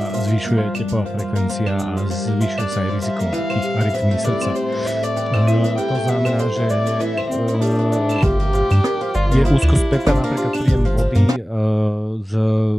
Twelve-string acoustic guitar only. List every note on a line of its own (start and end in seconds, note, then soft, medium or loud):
0.00 0.12 D4 medium
0.14 0.26 F3 medium
0.27 0.43 F3 medium
0.44 0.56 A#3 medium
0.58 0.73 F3 medium
0.75 1.04 D4 medium
1.05 1.17 F3 medium
1.19 1.35 F3 medium
1.36 1.48 A#3 medium
1.49 1.65 F3 medium
1.66 1.95 D4 medium
1.97 2.09 F3 medium
2.10 2.27 F3 medium
2.27 2.40 A#3 medium
2.41 2.56 F3 medium
2.58 2.87 D4 medium
2.89 3.01 F3 medium
3.02 3.19 F3 medium
3.19 3.31 A#3 medium
3.33 3.48 E3 medium
3.50 3.79 C4 medium
3.81 3.93 E3 medium
3.94 4.10 E3 medium
4.11 4.23 A3 medium
4.25 4.40 E3 medium
4.42 4.71 C4 medium
4.72 4.85 E3 medium
4.86 5.02 E3 medium
5.03 5.15 A3 medium
5.16 5.32 E3 medium
5.34 5.63 C4 medium
5.64 5.76 E3 medium
5.78 5.94 E3 medium
5.95 6.07 A3 medium
6.08 6.24 E3 medium
6.26 6.55 C4 medium
6.56 6.68 E3 medium
6.70 6.86 E3 medium
6.87 6.99 A3 medium
7.00 7.16 E3 medium
7.17 7.30 C4 medium
7.48 7.60 C4 medium
7.61 7.77 G3 medium
7.79 7.91 E3 medium
7.92 8.08 E3 medium
8.09 8.21 E4 medium
8.23 8.39 F3 medium
8.40 8.52 A#3 medium
8.53 8.69 F3 medium
8.70 8.99 D4 medium
9.01 9.13 F3 medium
9.15 9.31 F3 medium
9.32 9.44 A#3 loud
9.45 9.61 F3 medium
9.62 9.91 D4 loud
9.93 10.05 F3 medium
10.06 10.23 F3 medium
10.24 10.36 A#3 loud
10.37 10.53 F3 loud
10.54 10.83 D4 loud
10.85 10.97 F3 medium
10.98 11.15 F3 medium
11.15 11.28 A#3 loud
11.29 11.36 F3 loud